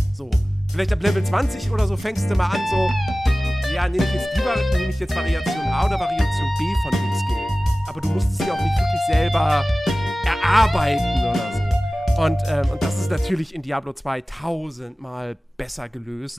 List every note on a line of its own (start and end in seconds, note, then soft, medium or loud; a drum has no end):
0.00 0.10 G1 medium
0.32 0.95 G1 medium
0.32 kick loud
0.32 closed hi-hat medium
0.69 closed hi-hat medium
0.89 kick medium
1.06 1.37 G2 medium
1.06 1.29 G2 medium
1.06 1.29 F3 medium
1.06 1.30 A#3 medium
1.06 1.30 D4 loud
1.06 snare medium
1.06 closed hi-hat medium
1.25 closed hi-hat soft
1.42 1.67 F3 soft
1.42 1.66 A#3 medium
1.42 1.66 D4 medium
1.42 kick medium
1.42 closed hi-hat soft
1.62 1.94 G1 medium
1.62 snare soft
1.62 closed hi-hat soft
1.79 kick medium
1.79 closed hi-hat medium
1.98 snare soft
1.98 closed hi-hat soft
2.15 2.48 G2 medium
2.15 2.40 F3 soft
2.15 2.40 A#3 medium
2.15 2.39 D4 medium
2.15 closed hi-hat medium
2.35 kick medium
2.35 closed hi-hat soft
2.52 2.75 G2 medium
2.52 2.76 F3 medium
2.52 2.76 A#3 medium
2.52 2.76 D4 medium
2.52 2.92 A5 medium
2.52 snare medium
2.72 3.04 G1 medium
2.89 3.28 G5 medium
2.89 mid tom medium
3.08 floor tom medium
3.25 3.89 C2 medium
3.25 3.49 C3 medium
3.25 3.49 A#3 medium
3.25 3.49 D#4 medium
3.25 3.50 G4 medium
3.25 3.61 D#5 medium
3.25 kick loud
3.25 closed hi-hat medium
3.45 closed hi-hat soft
3.62 3.74 D5 medium
3.62 closed hi-hat medium
3.82 kick medium
3.99 4.16 C2 medium
3.99 4.22 C3 medium
3.99 4.23 A#3 medium
3.99 4.23 D#4 medium
3.99 4.23 G4 medium
3.99 4.38 D5 medium
3.99 snare loud
3.99 closed hi-hat medium
4.18 closed hi-hat soft
4.35 4.60 A#3 soft
4.35 4.60 D#4 soft
4.35 4.59 G4 soft
4.35 4.72 C5 medium
4.35 muted fingered electric bass stroke soft
4.35 kick medium
4.35 closed hi-hat medium
4.55 5.02 C2 medium
4.55 snare soft
4.72 4.85 D#5 medium
4.72 kick medium
4.72 closed hi-hat medium
4.91 closed hi-hat soft
5.09 5.41 D#2 medium
5.09 5.33 A#3 soft
5.09 5.33 D#4 medium
5.09 5.32 G4 medium
5.09 5.48 D#5 medium
5.09 closed hi-hat medium
5.28 kick medium
5.28 closed hi-hat soft
5.46 5.69 C3 medium
5.46 5.69 A#3 medium
5.46 5.70 D#4 medium
5.46 5.70 G4 medium
5.46 6.03 G5 medium
5.46 snare loud
5.46 closed hi-hat medium
5.65 5.97 A1 medium
5.82 kick medium
5.82 closed hi-hat medium
6.03 6.22 F5 medium
6.19 6.82 G1 medium
6.19 6.42 G3 medium
6.19 6.43 D4 medium
6.19 6.43 F4 medium
6.19 6.43 A#4 medium
6.19 8.37 A#5 loud
6.19 kick loud
6.19 closed hi-hat medium
6.56 closed hi-hat medium
6.75 kick medium
6.92 7.24 G2 medium
6.92 7.16 G3 medium
6.92 7.16 D4 medium
6.92 7.16 F4 medium
6.92 7.17 A#4 medium
6.92 snare loud
6.92 closed hi-hat medium
7.12 closed hi-hat soft
7.29 7.54 D4 soft
7.29 7.53 F4 medium
7.29 7.52 A#4 medium
7.29 kick medium
7.29 closed hi-hat medium
7.49 7.80 G1 medium
7.49 closed hi-hat soft
7.66 kick medium
7.66 closed hi-hat medium
7.85 closed hi-hat soft
8.03 8.35 G2 medium
8.03 8.27 D4 medium
8.03 8.27 F4 medium
8.03 8.26 A#4 medium
8.03 closed hi-hat medium
8.22 kick medium
8.22 closed hi-hat soft
8.39 8.63 G3 medium
8.39 8.63 D4 medium
8.39 8.63 F4 medium
8.39 8.64 A#4 medium
8.39 8.78 G5 loud
8.39 snare loud
8.39 closed hi-hat medium
8.59 8.91 G1 medium
8.59 closed hi-hat soft
8.76 9.53 F5 medium
8.76 kick medium
8.76 closed hi-hat medium
8.96 closed hi-hat soft
9.13 9.76 G1 medium
9.13 kick loud
9.13 closed hi-hat medium
9.32 closed hi-hat soft
9.50 9.89 D5 medium
9.50 closed hi-hat medium
9.69 kick medium
9.87 10.04 G1 medium
9.87 10.10 G3 medium
9.87 10.10 D4 medium
9.87 10.10 F4 medium
9.87 10.11 A#4 medium
9.87 10.22 A#4 medium
9.87 snare loud
9.87 closed hi-hat medium
10.06 closed hi-hat soft
10.24 10.47 D4 soft
10.24 10.47 F4 soft
10.24 10.46 A#4 medium
10.24 10.63 A#4 medium
10.24 muted fingered electric bass stroke soft
10.24 kick medium
10.24 closed hi-hat medium
10.44 10.90 G1 medium
10.61 13.30 F5 medium
10.61 kick medium
10.61 closed hi-hat medium
10.80 closed hi-hat soft
10.97 11.29 A#1 medium
10.97 11.21 D4 soft
10.97 11.21 F4 soft
10.97 11.20 A#4 medium
10.97 closed hi-hat medium
11.17 kick medium
11.17 closed hi-hat soft
11.34 11.57 G3 medium
11.34 11.57 D4 medium
11.34 11.57 F4 medium
11.34 11.58 A#4 medium
11.34 snare loud
11.34 closed hi-hat medium
11.54 11.85 G1 medium
11.71 11.91 F5 medium
11.71 kick medium
11.71 closed hi-hat medium
11.93 12.63 D5 medium
12.08 12.70 G1 medium
12.08 kick loud
12.08 closed hi-hat medium
12.45 closed hi-hat medium
12.64 13.01 C5 medium
12.64 kick medium
12.64 snare soft
12.81 13.13 G2 medium
12.81 13.04 G3 medium
12.81 13.04 D4 medium
12.81 13.04 F4 medium
12.81 13.05 A#4 medium
12.81 snare loud
12.81 closed hi-hat medium
13.00 13.30 A#4 medium
13.00 closed hi-hat soft
13.17 13.30 D4 soft
13.17 13.30 F4 soft
13.17 13.30 A#4 medium
13.17 kick medium
13.17 closed hi-hat medium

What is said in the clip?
So, vielleicht ab Level 20 oder so fängst du mal an, so, ja, nehme ich jetzt die nehme ich jetzt Variation A oder Variation B von dem Skill. Aber du musst es dir auch nicht wirklich selber erarbeiten oder mhm. so. Und, ähm, und das ist natürlich in Diablo 2 tausendmal besser gelöst.